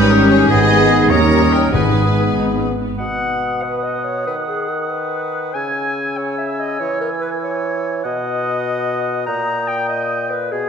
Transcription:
Already playing: double bass section G#1, cello section G#2, trombone section D#3 G3, french horn section C#4 D#4, bassoon C#4, oboe G4, clarinet G4, violin section B4 C#5, flute D#6
0.10 viola section C#4 G4, violin section A#4
0.30 violin section G#4
0.50 double bass section G#1, cello section G#2, trombone section G#3, bassoon B3, french horn section B3 D#4, oboe G#4, clarinet G#4, violin section D#5, flute D#6
0.71 viola section B3 G#4
1.10 double bass section D#2, cello section D#2, trombone section G3, bassoon C#4, french horn section C#4, viola section C#4 G4, clarinet G4, violin section A#4 A#5, oboe C#5, flute D#6
1.33 viola section C#4 G4
1.53 oboe A#4, violin section G5
1.72 double bass section G#1, cello section G#2, timpani G#2, trombone section D#3 G#3, bassoon B3, french horn section B3, clarinet G#4, violin section B4 G#5, oboe B4, flute D#6
1.95 viola section B3 G#4
2.35 double bass section G#1, cello section G#2, viola section D#4
2.58 viola section C#4
2.78 viola section B3
2.98 bassoon B2, clarinet F#5, oboe F#5, flute D#6
3.63 clarinet B4
3.83 clarinet D#5
4.04 clarinet C#5
4.27 bassoon D#3, clarinet B4
4.47 clarinet G#4
4.69 clarinet A#4
4.90 clarinet B4
5.54 bassoon C#3, oboe G#5, clarinet G#5, flute E6
6.17 clarinet C#5
6.38 clarinet E5
6.60 clarinet D#5
6.79 bassoon E3, clarinet C#5
7.01 clarinet A#4
7.21 clarinet B4
7.43 clarinet C#5
8.04 bassoon B2, clarinet D#5, oboe F#5, flute D#6
9.26 bassoon A#2, oboe G5, clarinet A#5
9.68 clarinet G5
9.89 clarinet D#5
10.30 clarinet B4
10.52 bassoon B2, clarinet G#4, oboe G#5, flute D#6

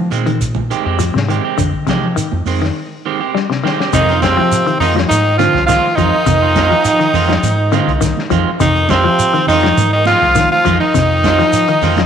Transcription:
0.10 fingered electric bass A#2, clean electric guitar D#3 G#3 C4, muted clean electric guitar stroke, closed hi-hat, high conga, shekere
0.26 clean electric guitar D#3, closed hi-hat, low conga
0.40 kick, closed hi-hat, high conga, shekere
0.55 kick, high conga
0.70 clean electric guitar D#3 G#3 C4 G4, closed hi-hat, shekere
0.85 fingered electric bass F2, clean electric guitar G#3 C4 G4
0.99 clean electric guitar F3, closed hi-hat, high conga, shekere
1.14 fingered electric bass G#2, clean electric guitar C3, snare
1.28 clean electric guitar D#3 G#3 C4 G4, closed hi-hat, shekere
1.44 clean electric guitar G#3 C4 G4
1.58 fingered electric bass F2, clean electric guitar D3, kick, closed hi-hat, high conga, low conga, shekere
1.74 kick
1.87 clean electric guitar C3 D#3 G#3 G4, fingered electric bass F3, kick, snare, closed hi-hat, high conga, low conga, shekere
2.03 fingered electric bass F3
2.16 clean electric guitar D#3, closed hi-hat, high conga, shekere
2.32 fingered electric bass F2, high conga
2.46 fingered electric bass F2, clean electric guitar D#3 G#3 C4, open hi-hat, high conga, shekere
2.62 clean electric guitar D#3, snare
3.06 clean electric guitar D#3 G#3 C4 G4
3.21 clean electric guitar G#3 C4 G4
3.35 clean electric guitar G3, snare
3.50 clean electric guitar C3, snare
3.63 clean electric guitar D#3 G#3 C4 G4, snare
3.79 clean electric guitar G#3 C4 G4, snare
3.92 fingered electric bass F2, clean electric guitar C3 D#3 G#3 C4, trombone section D#3, alto saxophone D#4, tenor saxophone D#4, muted clean electric guitar stroke, kick, closed hi-hat, high conga, shekere
4.09 clean electric guitar C4 F4, snare, closed hi-hat
4.21 trombone section C3, clean electric guitar D#3 G#3 F4, tenor saxophone C4, alto saxophone C4, kick, snare, closed hi-hat, high conga, shekere
4.37 fingered electric bass F3, clean electric guitar F3
4.51 closed hi-hat, high conga, shekere
4.67 clean electric guitar D#3, closed hi-hat
4.78 fingered electric bass F2, trombone section D#3, clean electric guitar D#3 G#3 C4 F4, alto saxophone D#4, tenor saxophone D#4, open hi-hat, low conga, shekere
4.95 clean electric guitar F3, snare, closed hi-hat, high conga
5.07 fingered electric bass G#2, trombone section D#3, alto saxophone D#4, tenor saxophone D#4, closed hi-hat, high conga, shekere
5.37 clean electric guitar D3 D#3 C4 F4, trombone section F3, alto saxophone F4, tenor saxophone F4, snare, closed hi-hat, high conga, shekere
5.54 fingered electric bass C2, kick, snare
5.65 clean electric guitar D#3 G#3, trombone section F3, alto saxophone F4, tenor saxophone F4, high conga, shekere
5.69 clean electric guitar C4 F4, snare, closed hi-hat
5.95 fingered electric bass F2, trombone section D#3, clean electric guitar F3 G#3 C4 F4, tenor saxophone D#4, alto saxophone D#4, muted clean electric guitar stroke, kick, closed hi-hat, low conga, shekere
6.26 fingered electric bass F2, clean electric guitar C3, kick, closed hi-hat, high conga, low conga, shekere
6.42 clean electric guitar G#3 C4 F4
6.56 clean electric guitar G#3 C4 F4, muted clean electric guitar stroke, kick, snare, closed hi-hat, high conga, shekere
6.70 clean electric guitar F3, fingered electric bass F3, closed hi-hat
6.85 closed hi-hat, high conga, shekere
7.00 clean electric guitar D#3, closed hi-hat
7.13 fingered electric bass F2, clean electric guitar D#3 G#3 C4 F4, open hi-hat, low conga, shekere
7.29 clean electric guitar F3, snare, closed hi-hat, high conga
7.43 fingered electric bass G#2, closed hi-hat, high conga, low conga, shekere
7.72 clean electric guitar D3 D#3 G#3 C4 F4, closed hi-hat, high conga, shekere
7.88 fingered electric bass C2, kick, closed hi-hat
8.01 clean electric guitar D#3, snare, closed hi-hat, high conga, shekere
8.17 snare, high conga
8.30 fingered electric bass F2, clean electric guitar D#3 F3 G#3 C4 F4, kick, closed hi-hat, high conga, low conga, shekere
8.59 fingered electric bass F2, clean electric guitar C3, trombone section D#3, alto saxophone D#4, tenor saxophone D#4, kick, closed hi-hat, high conga, low conga, shekere
8.76 closed hi-hat
8.89 trombone section C3, clean electric guitar D#3 G#3 C4 F4, alto saxophone C4, tenor saxophone C4, kick, snare, closed hi-hat, high conga, shekere
9.04 clean electric guitar F3, fingered electric bass F3
9.18 closed hi-hat, high conga, shekere
9.34 clean electric guitar D#3, closed hi-hat
9.47 fingered electric bass F2, trombone section D#3, clean electric guitar D#3 G#3 C4 F4, tenor saxophone D#4, alto saxophone D#4, snare, open hi-hat, low conga, shekere
9.63 clean electric guitar F3, snare, closed hi-hat, high conga
9.77 fingered electric bass G#2, closed hi-hat, high conga, low conga, shekere
9.92 trombone section D#3, alto saxophone D#4, tenor saxophone D#4
10.05 clean electric guitar D#3 G#3 C4 F4, trombone section F3, tenor saxophone F4, alto saxophone F4, closed hi-hat, high conga, shekere
10.22 fingered electric bass C2, kick
10.35 clean electric guitar D#3, snare, closed hi-hat, high conga, shekere
10.50 trombone section F3, tenor saxophone F4, alto saxophone F4, high conga
10.65 fingered electric bass F2, clean electric guitar D#3 F3 G#3 C4 F4, kick, closed hi-hat, high conga, low conga, shekere
10.80 trombone section D#3, alto saxophone D#4, tenor saxophone D#4
10.94 fingered electric bass F2, clean electric guitar C3, kick, snare, closed hi-hat, high conga, shekere
11.24 clean electric guitar D#3 G#3 C4 F4, kick, snare, closed hi-hat, high conga, shekere
11.39 clean electric guitar F3, fingered electric bass F3, snare, closed hi-hat
11.53 closed hi-hat, high conga, shekere
11.68 clean electric guitar D#3, closed hi-hat
11.82 fingered electric bass F2, clean electric guitar D#3 G#3 C4 F4, snare, open hi-hat, low conga, shekere
11.96 clean electric guitar F3, snare, closed hi-hat, high conga

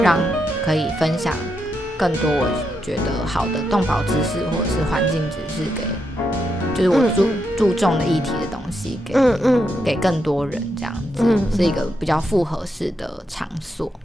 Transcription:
0.05 upright bass F#2, grand piano D#3 F#3 A#3 C#4 F#4, alto saxophone C#5, kick, ride
0.33 alto saxophone D#5
0.47 upright bass G#2, alto saxophone C#5, kick, hi-hat pedal, ride
0.75 alto saxophone F5
0.89 upright bass A#2, alto saxophone F#5, kick, ride
1.04 alto saxophone D#5
1.18 alto saxophone A#4
1.31 upright bass F#2, alto saxophone F#4, kick, hi-hat pedal, ride
1.58 alto saxophone G#4, ride
1.72 upright bass B1, alto saxophone A4, kick, ride
1.99 alto saxophone A#4
2.14 upright bass C#2, alto saxophone B4, kick, snare, hi-hat pedal, ride
2.40 grand piano D#3 F#3 A3 B3 F#4, alto saxophone D#5, kick, ride
2.55 upright bass B1, kick, ride
2.97 upright bass A1, grand piano D#3 F#3 A3 B3 G#4, kick, hi-hat pedal, ride
3.40 upright bass F#1, alto saxophone A4, kick, ride
3.67 alto saxophone A#4
3.82 upright bass G#1, alto saxophone B4, kick, hi-hat pedal, ride
4.07 grand piano D#3 F#3 A3 B3 F#4, alto saxophone C#5, snare
4.23 upright bass A1, alto saxophone D#5, kick, ride
4.51 alto saxophone F#4, snare
4.65 upright bass B1, grand piano D#3 F#3 A3 B3 F#4, kick, hi-hat pedal, ride
4.69 alto saxophone A4
4.92 alto saxophone C#5, muted upright bass stroke, snare
5.07 upright bass A#1, alto saxophone D5, kick, ride
5.48 upright bass D2, kick, hi-hat pedal, ride
5.63 snare
5.75 snare, ride
5.91 upright bass C#2, kick
6.17 grand piano D3 G#3 A#3 C#4 F4
6.32 upright bass F2, kick, hi-hat pedal, ride
6.60 grand piano D#3 F#3 A#3 C#4 F#4, ride
6.74 upright bass D#2, kick, ride
6.89 snare
7.02 alto saxophone F4, snare
7.16 upright bass F#2, alto saxophone G#4, kick, hi-hat pedal, ride
7.44 alto saxophone A#4, ride
7.58 upright bass A#2, kick, ride
7.85 grand piano D3 G#3 A#3 C#4 F4
8.00 upright bass C#3, kick, hi-hat pedal, ride
8.27 grand piano D#3 F#3 A#3 C#4 F#4, muted upright bass stroke
8.42 closed hi-hat
8.69 upright bass G#2
8.84 upright bass A#2, closed hi-hat
9.26 upright bass C#3, closed hi-hat
9.52 grand piano D#3 F#3 A#3 C#4 F#4
9.68 upright bass G#2, closed hi-hat
9.94 upright bass A#2, grand piano D#3 F#3 A#3 C#4 F#4
10.10 closed hi-hat
10.38 upright bass G#2
10.52 upright bass A#2, closed hi-hat
10.79 closed hi-hat
10.94 upright bass C#3, closed hi-hat
11.20 grand piano D#3 F#3 A#3 C#4 F#4
11.36 upright bass G#2, closed hi-hat
11.63 upright bass A#2, grand piano D#3 F#3 A#3 C#4 D#4, closed hi-hat
11.78 closed hi-hat
12.06 upright bass C#3
12.19 closed hi-hat
12.23 upright bass D#3

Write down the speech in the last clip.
让可以分享更多我觉得好的动保知识或者是环境知识给，就是我注、嗯嗯注重的议题的东西给、嗯嗯，给更多人，这样子、是一个比较复合式的场所。